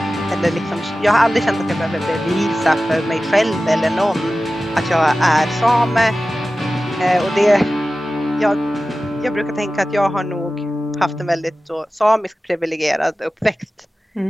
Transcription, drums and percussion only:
0, 0, Header, 1, 2, 480
1, 0, Start_track
1, 0, Key_signature, 2, "major"
1, 0, Tempo, 612870
1, 1799, Time_signature, 4, 2, 24, 8
1, 9315, End_track
2, 0, Start_track
2, 0, Title_t, "Drums"
2, 107, Note_on_c, 9, 42, 57
2, 185, Note_off_c, 9, 42, 0
2, 224, Note_on_c, 9, 42, 50
2, 303, Note_off_c, 9, 42, 0
2, 350, Note_on_c, 9, 42, 50
2, 358, Note_on_c, 9, 38, 96
2, 428, Note_off_c, 9, 42, 0
2, 436, Note_off_c, 9, 38, 0
2, 597, Note_on_c, 9, 42, 51
2, 675, Note_off_c, 9, 42, 0
2, 835, Note_on_c, 9, 42, 54
2, 842, Note_on_c, 9, 36, 85
2, 913, Note_off_c, 9, 42, 0
2, 920, Note_off_c, 9, 36, 0
2, 1081, Note_on_c, 9, 42, 48
2, 1082, Note_on_c, 9, 36, 61
2, 1160, Note_off_c, 9, 36, 0
2, 1160, Note_off_c, 9, 42, 0
2, 1205, Note_on_c, 9, 42, 49
2, 1283, Note_off_c, 9, 42, 0
2, 1322, Note_on_c, 9, 42, 52
2, 1330, Note_on_c, 9, 38, 91
2, 1400, Note_off_c, 9, 42, 0
2, 1408, Note_off_c, 9, 38, 0
2, 1577, Note_on_c, 9, 42, 52
2, 1655, Note_off_c, 9, 42, 0
2, 1683, Note_on_c, 9, 42, 48
2, 1685, Note_on_c, 9, 36, 76
2, 1762, Note_off_c, 9, 42, 0
2, 1763, Note_off_c, 9, 36, 0
2, 1806, Note_on_c, 9, 36, 82
2, 1807, Note_on_c, 9, 42, 55
2, 1884, Note_off_c, 9, 36, 0
2, 1885, Note_off_c, 9, 42, 0
2, 2049, Note_on_c, 9, 42, 55
2, 2127, Note_off_c, 9, 42, 0
2, 2169, Note_on_c, 9, 42, 47
2, 2248, Note_off_c, 9, 42, 0
2, 2282, Note_on_c, 9, 42, 46
2, 2290, Note_on_c, 9, 38, 90
2, 2360, Note_off_c, 9, 42, 0
2, 2368, Note_off_c, 9, 38, 0
2, 2530, Note_on_c, 9, 42, 54
2, 2608, Note_off_c, 9, 42, 0
2, 2649, Note_on_c, 9, 42, 52
2, 2656, Note_on_c, 9, 38, 30
2, 2727, Note_off_c, 9, 42, 0
2, 2735, Note_off_c, 9, 38, 0
2, 2761, Note_on_c, 9, 42, 50
2, 2764, Note_on_c, 9, 36, 86
2, 2839, Note_off_c, 9, 42, 0
2, 2843, Note_off_c, 9, 36, 0
2, 3003, Note_on_c, 9, 42, 49
2, 3081, Note_off_c, 9, 42, 0
2, 3130, Note_on_c, 9, 42, 57
2, 3209, Note_off_c, 9, 42, 0
2, 3247, Note_on_c, 9, 42, 52
2, 3255, Note_on_c, 9, 38, 89
2, 3326, Note_off_c, 9, 42, 0
2, 3333, Note_off_c, 9, 38, 0
2, 3488, Note_on_c, 9, 42, 49
2, 3566, Note_off_c, 9, 42, 0
2, 3607, Note_on_c, 9, 36, 69
2, 3612, Note_on_c, 9, 42, 55
2, 3686, Note_off_c, 9, 36, 0
2, 3690, Note_off_c, 9, 42, 0
2, 3730, Note_on_c, 9, 36, 77
2, 3732, Note_on_c, 9, 42, 59
2, 3808, Note_off_c, 9, 36, 0
2, 3811, Note_off_c, 9, 42, 0
2, 3977, Note_on_c, 9, 42, 55
2, 4055, Note_off_c, 9, 42, 0
2, 4097, Note_on_c, 9, 42, 48
2, 4176, Note_off_c, 9, 42, 0
2, 4210, Note_on_c, 9, 42, 47
2, 4218, Note_on_c, 9, 37, 90
2, 4288, Note_off_c, 9, 42, 0
2, 4296, Note_off_c, 9, 37, 0
2, 4446, Note_on_c, 9, 42, 54
2, 4524, Note_off_c, 9, 42, 0
2, 4682, Note_on_c, 9, 42, 50
2, 4685, Note_on_c, 9, 36, 86
2, 4760, Note_off_c, 9, 42, 0
2, 4764, Note_off_c, 9, 36, 0
2, 4925, Note_on_c, 9, 36, 61
2, 4929, Note_on_c, 9, 42, 43
2, 5003, Note_off_c, 9, 36, 0
2, 5007, Note_off_c, 9, 42, 0
2, 5048, Note_on_c, 9, 42, 42
2, 5127, Note_off_c, 9, 42, 0
2, 5179, Note_on_c, 9, 38, 42
2, 5257, Note_off_c, 9, 38, 0
2, 5288, Note_on_c, 9, 38, 47
2, 5367, Note_off_c, 9, 38, 0
2, 5411, Note_on_c, 9, 38, 58
2, 5490, Note_off_c, 9, 38, 0
2, 5531, Note_on_c, 9, 38, 64
2, 5610, Note_off_c, 9, 38, 0
2, 5638, Note_on_c, 9, 51, 70
2, 5639, Note_on_c, 9, 36, 54
2, 5716, Note_off_c, 9, 51, 0
2, 5717, Note_off_c, 9, 36, 0
2, 6846, Note_on_c, 9, 38, 42
2, 6925, Note_off_c, 9, 38, 0
2, 6962, Note_on_c, 9, 38, 54
2, 7040, Note_off_c, 9, 38, 0
2, 7073, Note_on_c, 9, 36, 61
2, 7151, Note_off_c, 9, 36, 0
2, 9315, End_track
0, 0, End_of_file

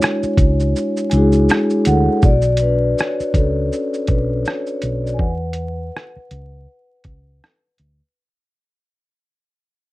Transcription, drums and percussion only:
0, 0, Header, 1, 2, 480
1, 0, Start_track
1, 0, Tempo, 740741
1, 1444, Time_signature, 4, 2, 24, 8
1, 6431, End_track
2, 0, Start_track
2, 0, Title_t, "Drums"
2, 11, Note_on_c, 9, 82, 76
2, 16, Note_on_c, 9, 26, 68
2, 26, Note_on_c, 9, 37, 109
2, 76, Note_off_c, 9, 82, 0
2, 80, Note_off_c, 9, 26, 0
2, 90, Note_off_c, 9, 37, 0
2, 149, Note_on_c, 9, 82, 49
2, 214, Note_off_c, 9, 82, 0
2, 243, Note_on_c, 9, 36, 95
2, 245, Note_on_c, 9, 42, 65
2, 245, Note_on_c, 9, 82, 43
2, 308, Note_off_c, 9, 36, 0
2, 310, Note_off_c, 9, 42, 0
2, 310, Note_off_c, 9, 82, 0
2, 387, Note_on_c, 9, 82, 41
2, 452, Note_off_c, 9, 82, 0
2, 492, Note_on_c, 9, 82, 64
2, 557, Note_off_c, 9, 82, 0
2, 627, Note_on_c, 9, 82, 48
2, 692, Note_off_c, 9, 82, 0
2, 719, Note_on_c, 9, 42, 55
2, 719, Note_on_c, 9, 82, 47
2, 784, Note_off_c, 9, 42, 0
2, 784, Note_off_c, 9, 82, 0
2, 855, Note_on_c, 9, 82, 38
2, 920, Note_off_c, 9, 82, 0
2, 965, Note_on_c, 9, 82, 60
2, 973, Note_on_c, 9, 26, 62
2, 981, Note_on_c, 9, 37, 98
2, 1030, Note_off_c, 9, 82, 0
2, 1038, Note_off_c, 9, 26, 0
2, 1046, Note_off_c, 9, 37, 0
2, 1102, Note_on_c, 9, 82, 40
2, 1167, Note_off_c, 9, 82, 0
2, 1200, Note_on_c, 9, 42, 77
2, 1200, Note_on_c, 9, 82, 52
2, 1264, Note_off_c, 9, 42, 0
2, 1264, Note_off_c, 9, 82, 0
2, 1440, Note_on_c, 9, 82, 61
2, 1444, Note_on_c, 9, 36, 105
2, 1505, Note_off_c, 9, 82, 0
2, 1509, Note_off_c, 9, 36, 0
2, 1566, Note_on_c, 9, 82, 46
2, 1631, Note_off_c, 9, 82, 0
2, 1665, Note_on_c, 9, 42, 68
2, 1665, Note_on_c, 9, 82, 50
2, 1730, Note_off_c, 9, 42, 0
2, 1730, Note_off_c, 9, 82, 0
2, 1933, Note_on_c, 9, 82, 68
2, 1947, Note_on_c, 9, 37, 116
2, 1998, Note_off_c, 9, 82, 0
2, 2012, Note_off_c, 9, 37, 0
2, 2073, Note_on_c, 9, 82, 47
2, 2138, Note_off_c, 9, 82, 0
2, 2164, Note_on_c, 9, 36, 96
2, 2167, Note_on_c, 9, 42, 62
2, 2167, Note_on_c, 9, 82, 41
2, 2229, Note_off_c, 9, 36, 0
2, 2232, Note_off_c, 9, 42, 0
2, 2232, Note_off_c, 9, 82, 0
2, 2414, Note_on_c, 9, 82, 62
2, 2479, Note_off_c, 9, 82, 0
2, 2551, Note_on_c, 9, 82, 45
2, 2616, Note_off_c, 9, 82, 0
2, 2640, Note_on_c, 9, 42, 58
2, 2640, Note_on_c, 9, 82, 42
2, 2647, Note_on_c, 9, 36, 95
2, 2705, Note_off_c, 9, 42, 0
2, 2705, Note_off_c, 9, 82, 0
2, 2712, Note_off_c, 9, 36, 0
2, 2885, Note_on_c, 9, 82, 57
2, 2901, Note_on_c, 9, 37, 106
2, 2950, Note_off_c, 9, 82, 0
2, 2966, Note_off_c, 9, 37, 0
2, 3022, Note_on_c, 9, 82, 42
2, 3087, Note_off_c, 9, 82, 0
2, 3121, Note_on_c, 9, 42, 68
2, 3121, Note_on_c, 9, 82, 51
2, 3186, Note_off_c, 9, 42, 0
2, 3186, Note_off_c, 9, 82, 0
2, 3283, Note_on_c, 9, 82, 43
2, 3348, Note_off_c, 9, 82, 0
2, 3364, Note_on_c, 9, 36, 111
2, 3429, Note_off_c, 9, 36, 0
2, 3585, Note_on_c, 9, 42, 69
2, 3650, Note_off_c, 9, 42, 0
2, 3866, Note_on_c, 9, 37, 102
2, 3930, Note_off_c, 9, 37, 0
2, 4088, Note_on_c, 9, 42, 58
2, 4153, Note_off_c, 9, 42, 0
2, 4561, Note_on_c, 9, 42, 55
2, 4567, Note_on_c, 9, 36, 93
2, 4626, Note_off_c, 9, 42, 0
2, 4632, Note_off_c, 9, 36, 0
2, 4820, Note_on_c, 9, 37, 103
2, 4885, Note_off_c, 9, 37, 0
2, 5043, Note_on_c, 9, 42, 69
2, 5108, Note_off_c, 9, 42, 0
2, 6431, End_track
0, 0, End_of_file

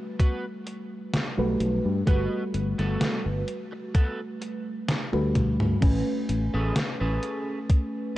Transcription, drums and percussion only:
0, 0, Header, 1, 2, 480
1, 0, Start_track
1, 0, Tempo, 937500
1, 1060, Time_signature, 4, 2, 24, 8
1, 4184, End_track
2, 0, Start_track
2, 0, Title_t, "Drums"
2, 100, Note_on_c, 9, 36, 113
2, 101, Note_on_c, 9, 42, 77
2, 151, Note_off_c, 9, 36, 0
2, 152, Note_off_c, 9, 42, 0
2, 341, Note_on_c, 9, 42, 61
2, 392, Note_off_c, 9, 42, 0
2, 581, Note_on_c, 9, 38, 116
2, 581, Note_on_c, 9, 42, 78
2, 632, Note_off_c, 9, 38, 0
2, 632, Note_off_c, 9, 42, 0
2, 821, Note_on_c, 9, 42, 63
2, 872, Note_off_c, 9, 42, 0
2, 1060, Note_on_c, 9, 36, 114
2, 1061, Note_on_c, 9, 42, 79
2, 1112, Note_off_c, 9, 36, 0
2, 1112, Note_off_c, 9, 42, 0
2, 1301, Note_on_c, 9, 42, 64
2, 1352, Note_off_c, 9, 42, 0
2, 1428, Note_on_c, 9, 38, 32
2, 1428, Note_on_c, 9, 42, 36
2, 1479, Note_off_c, 9, 38, 0
2, 1479, Note_off_c, 9, 42, 0
2, 1541, Note_on_c, 9, 38, 113
2, 1541, Note_on_c, 9, 42, 78
2, 1592, Note_off_c, 9, 38, 0
2, 1592, Note_off_c, 9, 42, 0
2, 1781, Note_on_c, 9, 42, 65
2, 1832, Note_off_c, 9, 42, 0
2, 2020, Note_on_c, 9, 42, 84
2, 2021, Note_on_c, 9, 36, 109
2, 2072, Note_off_c, 9, 36, 0
2, 2072, Note_off_c, 9, 42, 0
2, 2261, Note_on_c, 9, 42, 65
2, 2312, Note_off_c, 9, 42, 0
2, 2501, Note_on_c, 9, 38, 119
2, 2501, Note_on_c, 9, 42, 82
2, 2552, Note_off_c, 9, 38, 0
2, 2552, Note_off_c, 9, 42, 0
2, 2628, Note_on_c, 9, 48, 49
2, 2679, Note_off_c, 9, 48, 0
2, 2741, Note_on_c, 9, 36, 59
2, 2741, Note_on_c, 9, 42, 65
2, 2741, Note_on_c, 9, 47, 79
2, 2792, Note_off_c, 9, 36, 0
2, 2792, Note_off_c, 9, 42, 0
2, 2792, Note_off_c, 9, 47, 0
2, 2868, Note_on_c, 9, 45, 77
2, 2919, Note_off_c, 9, 45, 0
2, 2981, Note_on_c, 9, 36, 112
2, 2981, Note_on_c, 9, 42, 84
2, 2981, Note_on_c, 9, 49, 99
2, 3032, Note_off_c, 9, 36, 0
2, 3032, Note_off_c, 9, 42, 0
2, 3032, Note_off_c, 9, 49, 0
2, 3221, Note_on_c, 9, 42, 70
2, 3272, Note_off_c, 9, 42, 0
2, 3461, Note_on_c, 9, 38, 113
2, 3461, Note_on_c, 9, 42, 82
2, 3512, Note_off_c, 9, 38, 0
2, 3512, Note_off_c, 9, 42, 0
2, 3701, Note_on_c, 9, 42, 67
2, 3752, Note_off_c, 9, 42, 0
2, 3941, Note_on_c, 9, 36, 113
2, 3941, Note_on_c, 9, 42, 80
2, 3992, Note_off_c, 9, 36, 0
2, 3992, Note_off_c, 9, 42, 0
2, 4184, End_track
0, 0, End_of_file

